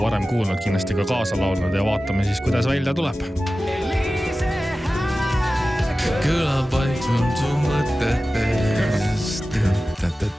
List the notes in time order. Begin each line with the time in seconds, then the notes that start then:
Already playing: B1 B2 G#4 B4 D#5 F#5
0.00 B3 D4 G#4 G#5
0.20 F2 G#4 B4 D5 G5, shaker
0.25 F#5
0.44 F5, shaker
0.65 F#2 F#3 C#4 E4 G#4 A#4 C#5, shaker
0.70 E5
0.89 F#2 G#4, shaker
1.15 C#5
1.33 C#2 C#4 E4 A#4 E5, shaker
1.55 C#2 C#3, shaker
1.61 D#5
1.76 G#4 A#4 C#5 E5, shaker
1.82 E5
2.00 C#4 E4 A#4
2.05 F5
2.23 F#5, shaker
2.42 F#3 C#4 E4 F#4 A4
2.46 F#2 A4 C#5 E5, shaker
2.50 E5
2.68 F#2, shaker
3.13 F#2 C#4 E4 A4, shaker
3.35 F#2 F#3 A5, shaker
3.57 A3 E4 G4 G#5, shaker
3.81 F2 A4 C5 E5 G5, shaker
4.03 G#3 D#4 F#4 F#5, shaker
4.23 E2 E3 F#4 G#4, shaker
4.27 B4 D#5
4.48 E2, shaker
4.93 B1 G#3 D#4 F#4, shaker
5.16 B1 B2 B5, shaker
5.38 A5, shaker
5.60 G#3 D#4 F#4 G#5
5.83 F#5, shaker
6.03 G#1 G#2 F#3 C4 F#4 B4, shaker
6.07 E4 C5 E5
6.29 G#1, shaker
6.73 E2 F#3 C4 E4, shaker
6.95 E2 G#2, shaker
7.00 B5
7.18 F#3 C4 E4 A5, shaker
7.45 F#5
7.61 F#3 B3 E4 F#4 B4 C5 E5, shaker
7.65 A5
7.82 C#2 C#3 F#4 B4, shaker
7.87 D#5 E5 G#5
8.08 C#2 F#5, shaker
8.34 F5
8.52 G#1 F#3 B3 E4 E5, shaker
8.74 G#1 G#2, shaker
8.79 D#5
8.98 F#5, shaker
9.19 F#3 B3 E4
9.42 shaker
9.61 E3 G#3 G#4 B4
9.65 E2 D#4 F#4 D#5 F#5, shaker
9.87 E2, shaker